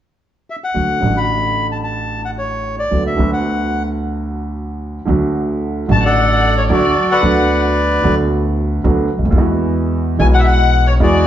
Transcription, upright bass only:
0.75 D2
1.02 A1
2.92 D2
3.18 D2
5.08 D2
5.89 A1
6.70 D2
7.23 D2
8.04 D2
8.84 D2
9.18 C#2
9.25 D2
9.32 D#2
9.39 E2
10.19 B1
11.01 E2

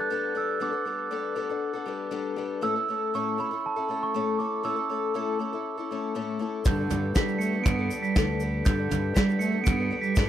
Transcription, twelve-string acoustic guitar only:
Already playing: B3 A4
0.10 G3 B3 D4 A4
0.35 G3 B3 D4 A4
0.60 G3 B3 D4 A4
0.72 B3 D4 A4
0.85 G3 B3 D4 A4
1.11 G3 B3 D4 A4
1.35 G3 B3 D4 A4
1.49 B3 D4 A4
1.73 B3 D4 A4
1.86 G3 B3 D4 A4
2.11 G3 B3 D4 A4
2.36 G3 B3 D4 A4
2.61 A2 A3 C#4 E4 A4
2.76 C#4 E4 A4
2.88 A3 C#4 E4 A4
3.14 A2 A3 C#4 E4 A4
3.38 A3 C#4 E4 A4
3.51 C#4 E4 A4
3.76 C#4 E4 A4
3.88 A3 C#4 E4 A4
4.14 A2 A3 C#4 E4 A4
4.39 A3 C#4 E4 A4
4.63 A2 A3 C#4 E4 A4
4.76 C#4 E4 A4
4.89 A3 C#4 E4 A4
5.14 A2 A3 C#4 E4 A4
5.39 A3 C#4 E4 A4
5.53 C#4 E4 A4
5.78 C#4 E4 A4
5.91 A3 C#4 E4 A4
6.15 A2 A3 C#4 E4 A4
6.39 A3 C#4 E4 A4
6.65 G3 B3 D4 A4
6.78 B3 D4 A4
6.90 G3 B3 D4 A4
7.15 G3 B3 D4 A4
7.40 G3 B3 D4 A4
7.53 B3 D4 A4
7.79 B3 D4 A4
7.90 G3 B3 D4 A4
8.16 G3 B3 D4 A4
8.41 G3 B3 D4 A4
8.66 G3 B3 D4 A4
8.77 B3 D4 A4
8.89 G3 B3 D4 A4
9.14 G3 B3 D4 A4
9.40 G3 B3 D4 A4
9.52 B3 D4 A4
9.79 B3 D4 A4
9.90 G3 B3 D4 A4
10.15 G3 B3 D4 A4

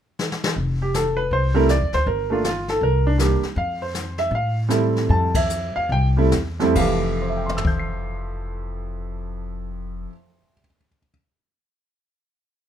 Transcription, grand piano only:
0.82 G4
0.95 A4
1.17 B4
1.33 C5
1.54 G3 A3 C4 E4 A#4
1.70 D5
1.94 C5
2.07 A#4
2.30 A3 A#3 D4 F4
2.45 F4
2.70 A4
2.83 A#4
3.07 D4
3.18 G3 A#3 D4 G4
3.58 F5
3.82 C5
4.19 E5
4.35 F5
4.69 G3 A3 C4 E4
5.10 A5
5.36 E5
5.76 F5
5.92 G5
6.17 G3 A3 C4 E4
6.60 F2 G3 A3 C4 E4
6.75 F2 E3 A3 G4 F5
7.22 C5
7.29 E5
7.37 G5
7.46 C6
7.57 E6
7.67 G6
7.79 C7

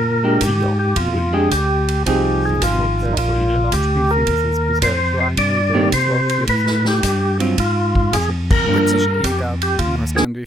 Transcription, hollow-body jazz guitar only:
0.24 G#3 D4 G4
1.33 G#3 D4 G4
2.06 F3 C4 D#4 G#4
5.73 D#3 A#3 C4 G4
7.39 F#3 C4 F4
8.68 F3 A#3 D4
10.15 F3 A#3 D4

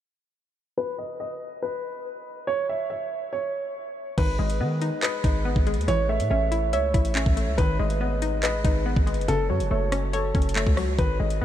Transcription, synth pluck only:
4.18 D#3
4.39 G#3
4.61 B3
4.82 D#4
5.02 D#5
5.24 D#4
5.45 B3
5.67 G#3
5.88 E3
6.09 A3
6.31 C#4
6.52 E4
6.73 E5
6.94 E4
7.15 C#4
7.37 A3
7.58 D#3
7.79 G#3
8.01 B3
8.22 D#4
8.43 D#5
8.65 D#4
8.86 B3
9.07 G#3
9.28 C#3
9.50 F#3
9.71 A3
9.92 C#4
10.13 C#5
10.35 C#4
10.56 A3
10.77 F#3
10.98 D#3
11.20 G#3

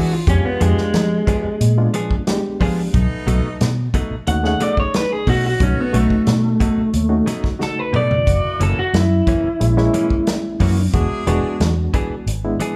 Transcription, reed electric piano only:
Already playing: G#3 B3 D4 F#4
0.28 G#3 B3 D4 G4
0.61 G#3 B3 D4 G4
1.78 G#3 B3 D4 F4
2.27 G#3 B3 D4 G4
4.27 A3 C#4 D#4 F#4
4.43 A3 C#4 D#4 G#4
5.60 A3 C#4 D#4 F#4
5.93 A3 C#4 D#4 F#4
7.09 A3 C#4 D#4 F#4
7.59 C#3 A3 D#4 F#4
9.60 G#3 A#3 C#4 E4
9.77 G#3 A#3 C#4 E4
10.94 G#3 B3 D4 F#4
11.27 G#3 B3 D4 F#4
12.45 G#3 B3 D4 E4

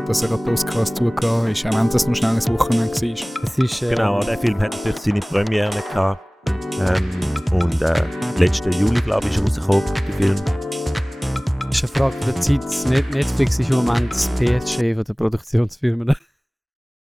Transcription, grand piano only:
Already playing: D3 G3 B3 F#4
0.46 D3 G3 B3 F#4
1.71 D3 G3 B3 G4
2.46 D3 A3 C4 F4
3.96 D3 A3 C4 F4
4.45 D3 G3 B3 E4
5.71 D3 G3 B3 F#4
6.46 D3 G3 B3 F#4
7.96 D3 G3 B3 F#4
8.46 D3 G3 B3 F#4
9.71 D3 G3 B3 G4
10.46 D3 A3 C4 F4
11.96 D3 A3 C4 F4
12.46 D3 G3 B3 E4
13.71 D3 G3 B3 E4
14.46 D3 G3 B3 F#4

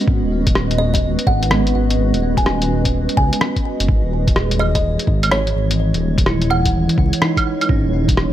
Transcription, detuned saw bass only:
0.07 G#1
0.23 D#1
1.27 G#1
1.75 G#1
1.98 G#1
2.14 D#1
3.17 C#2
3.80 F#1
4.04 D#1
5.07 G#1
5.55 G#1
5.79 G#1
5.94 D#1
6.98 C#2
7.69 G#1
7.84 D#1

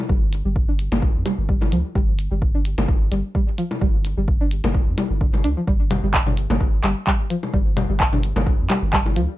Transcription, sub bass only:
0.09 G1
0.45 G1
0.92 G1
1.15 G2
1.38 G1
1.72 D2
1.95 G1
2.31 G1
2.78 G1
2.88 G1
3.12 G1
3.81 G1
4.17 G1
4.64 G1
4.87 G2
5.11 G1
5.44 D2
5.67 G1
6.04 G1
6.50 G1
6.60 G1
6.84 G1
7.54 G1
7.90 G1
8.36 G1
8.59 G2
8.83 G1
9.16 D2

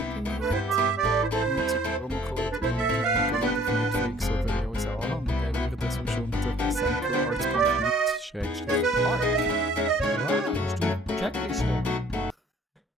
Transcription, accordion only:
0.41 B4
0.53 C5
0.70 E5
0.98 D5
1.23 C5
1.35 C5
2.52 B4
2.64 C5
2.77 E5
3.04 F5
3.32 D5
3.43 B4
6.75 B4
7.03 C5
7.30 B4
7.42 C5
7.57 D5
7.83 D#5
8.68 C#5
8.83 B4
9.20 D#5
9.34 E5
9.88 D#5
10.00 C#5
10.17 B4
10.29 C#5

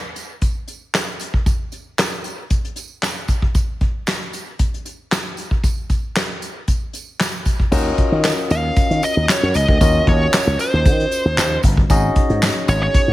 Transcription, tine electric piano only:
7.71 C#4 F4 F#4 A#4 D#5
9.81 C#4 F4 F#4 A#4 D#5
11.89 C#4 D#4 F#4 G#4 D#5

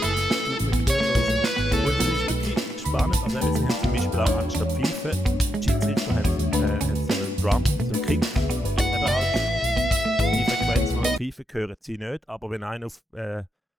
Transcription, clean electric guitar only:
0.02 E4
0.30 C#4
0.44 muted clean electric guitar stroke
0.72 B3
1.00 A3
1.15 muted clean electric guitar stroke
1.28 A3
1.42 muted clean electric guitar stroke
1.56 B3
1.71 B3
2.00 B3
2.14 muted clean electric guitar stroke
2.28 D#4
2.56 C#4
2.70 muted clean electric guitar stroke
2.99 B3
3.26 A3
3.41 muted clean electric guitar stroke
3.55 A3
3.69 muted clean electric guitar stroke
3.83 B3
3.97 B3
4.25 E4
4.40 muted clean electric guitar stroke
4.55 D4
4.83 C#4
4.98 muted clean electric guitar stroke
5.25 B3
5.54 G#3
5.68 muted clean electric guitar stroke
5.82 G#3
5.97 muted clean electric guitar stroke
6.10 B3
6.24 B3
6.53 D4
6.67 muted clean electric guitar stroke
6.81 C#4
7.09 C#4
7.24 muted clean electric guitar stroke
7.51 B3
7.80 A3
7.94 muted clean electric guitar stroke
8.08 A3
8.22 muted clean electric guitar stroke
8.36 B3
8.50 B3
8.78 F#4
8.92 muted clean electric guitar stroke
9.06 E4
9.34 C#4
9.48 muted clean electric guitar stroke
9.76 B3
10.05 A3
10.19 muted clean electric guitar stroke
10.33 A3
10.47 muted clean electric guitar stroke
10.61 B3
10.75 B3
11.03 B3

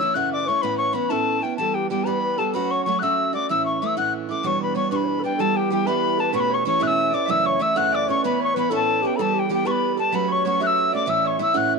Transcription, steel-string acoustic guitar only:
0.00 E3 A3 C#4 E4
0.15 F#2 C#3 E3 A3 C#4 E4
0.48 E3 A3 C#4 E4
0.63 A2 E3 B3 C#4 E4
0.93 E3 B3 C#4 E4
1.10 A2 E3 B3 C#4 E4
1.42 B3 C#4 E4
1.58 E3 G3 B3 G4
1.90 E3 G3 B3 G4
2.06 E3 G3 B3 G4
2.38 G3 B3 G4
2.54 F#3 A3 C#4 F#4
2.86 F#3 A3 C#4 F#4
3.02 F#3 A3 C#4 F#4
3.33 A3 C#4 F#4
3.49 A2 E3 A3 C#4 E4
3.82 E3 A3 C#4 E4
3.97 A2 E3 A3 C#4 E4
4.29 A3 C#4 E4
4.43 E2 B2 E3 G3 B3 D4
4.75 E3 G3 B3 D4
4.91 E2 B2 E3 G3 B3 D4
5.24 E3 G3 B3 D4
5.39 E3 G3 B3 E4
5.70 E3 G3 B3 E4
5.87 E3 G3 B3 E4
6.19 G3 B3 E4
6.33 E2 B2 E3 A3 C#4 E4
6.65 E3 A3 C#4 E4
6.80 E2 B2 E3 A3 C#4 E4
7.13 E3 A3 C#4 E4
7.28 F#2 C#3 E3 A3 C#4 E4
7.59 E3 A3 C#4 E4
7.76 F#2 C#3 E3 A3 C#4 E4
8.08 E3 A3 C#4 E4
8.24 A2 E3 B3 C#4 E4
8.56 E3 B3 C#4 E4
8.71 A2 E3 B3 C#4 E4
9.03 B3 C#4 E4
9.19 E3 G3 B3 G4
9.49 E3 G3 B3 G4
9.65 E3 G3 B3 G4
9.97 G3 B3 G4
10.12 F#3 A3 C#4 F#4
10.45 F#3 A3 C#4 F#4
10.60 F#3 A3 C#4 F#4
10.92 A3 C#4 F#4
11.06 A2 E3 A3 C#4 E4
11.39 E3 A3 C#4 E4
11.54 A2 E3 A3 C#4 E4

